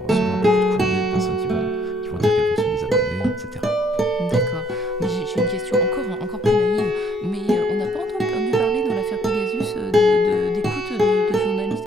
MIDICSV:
0, 0, Header, 1, 2, 480
1, 0, Start_track
1, 0, Tempo, 705053
1, 57, Time_signature, 6, 3, 24, 8
1, 8074, End_track
2, 0, Start_track
2, 0, Title_t, "Steel-string acoustic guitar"
2, 0, Program_c, 0, 25
2, 0, Note_on_c, 0, 66, 48
2, 61, Note_on_c, 0, 69, 94
2, 64, Note_on_c, 0, 50, 65
2, 70, Note_on_c, 0, 54, 47
2, 73, Note_on_c, 0, 57, 47
2, 77, Note_off_c, 0, 66, 0
2, 80, Note_on_c, 0, 66, 46
2, 298, Note_off_c, 0, 69, 0
2, 301, Note_on_c, 0, 68, 84
2, 493, Note_off_c, 0, 50, 0
2, 538, Note_off_c, 0, 68, 0
2, 541, Note_off_c, 0, 66, 0
2, 541, Note_on_c, 0, 66, 91
2, 782, Note_off_c, 0, 54, 0
2, 785, Note_on_c, 0, 54, 64
2, 1009, Note_off_c, 0, 57, 0
2, 1017, Note_on_c, 0, 57, 49
2, 1215, Note_off_c, 0, 54, 0
2, 1497, Note_on_c, 0, 50, 70
2, 1499, Note_off_c, 0, 57, 0
2, 1501, Note_off_c, 0, 66, 0
2, 1521, Note_on_c, 0, 68, 97
2, 1751, Note_off_c, 0, 68, 0
2, 1755, Note_on_c, 0, 69, 85
2, 1931, Note_off_c, 0, 50, 0
2, 1981, Note_off_c, 0, 69, 0
2, 1984, Note_on_c, 0, 71, 105
2, 2207, Note_on_c, 0, 59, 67
2, 2473, Note_on_c, 0, 74, 96
2, 2647, Note_off_c, 0, 59, 0
2, 2704, Note_off_c, 0, 71, 0
2, 2716, Note_on_c, 0, 69, 91
2, 2941, Note_on_c, 0, 47, 73
2, 2948, Note_off_c, 0, 74, 0
2, 2949, Note_off_c, 0, 69, 0
2, 2952, Note_on_c, 0, 71, 98
2, 3196, Note_on_c, 0, 66, 46
2, 3374, Note_off_c, 0, 47, 0
2, 3416, Note_off_c, 0, 71, 0
2, 3419, Note_on_c, 0, 69, 81
2, 3424, Note_off_c, 0, 66, 0
2, 3432, Note_on_c, 0, 66, 44
2, 3656, Note_off_c, 0, 66, 0
2, 3657, Note_off_c, 0, 69, 0
2, 3660, Note_on_c, 0, 59, 63
2, 3660, Note_on_c, 0, 71, 85
2, 3664, Note_on_c, 0, 66, 48
2, 3896, Note_off_c, 0, 71, 0
2, 3899, Note_off_c, 0, 66, 0
2, 3904, Note_on_c, 0, 71, 81
2, 3908, Note_on_c, 0, 66, 47
2, 4094, Note_off_c, 0, 59, 0
2, 4357, Note_off_c, 0, 66, 0
2, 4382, Note_on_c, 0, 47, 70
2, 4384, Note_off_c, 0, 71, 0
2, 4395, Note_on_c, 0, 68, 82
2, 4617, Note_on_c, 0, 66, 83
2, 4815, Note_off_c, 0, 47, 0
2, 5091, Note_off_c, 0, 68, 0
2, 5096, Note_on_c, 0, 59, 65
2, 5099, Note_on_c, 0, 68, 81
2, 5334, Note_off_c, 0, 66, 0
2, 5342, Note_on_c, 0, 66, 48
2, 5531, Note_off_c, 0, 59, 0
2, 5583, Note_off_c, 0, 66, 0
2, 5583, Note_on_c, 0, 66, 81
2, 5805, Note_off_c, 0, 68, 0
2, 5808, Note_on_c, 0, 69, 96
2, 5812, Note_on_c, 0, 49, 69
2, 5823, Note_off_c, 0, 66, 0
2, 6058, Note_on_c, 0, 66, 46
2, 6249, Note_off_c, 0, 49, 0
2, 6283, Note_off_c, 0, 69, 0
2, 6291, Note_on_c, 0, 69, 97
2, 6537, Note_on_c, 0, 61, 63
2, 6762, Note_off_c, 0, 69, 0
2, 6765, Note_on_c, 0, 68, 88
2, 6971, Note_off_c, 0, 61, 0
2, 7025, Note_off_c, 0, 66, 0
2, 7027, Note_on_c, 0, 66, 47
2, 7242, Note_off_c, 0, 66, 0
2, 7245, Note_on_c, 0, 66, 91
2, 7252, Note_off_c, 0, 68, 0
2, 7252, Note_on_c, 0, 50, 70
2, 7485, Note_on_c, 0, 68, 82
2, 7687, Note_off_c, 0, 50, 0
2, 7716, Note_off_c, 0, 68, 0
2, 7718, Note_on_c, 0, 69, 98
2, 7970, Note_on_c, 0, 62, 63
2, 7971, Note_off_c, 0, 66, 0
2, 8074, Note_off_c, 0, 62, 0
2, 8074, Note_off_c, 0, 69, 0
2, 8074, End_track
0, 0, End_of_file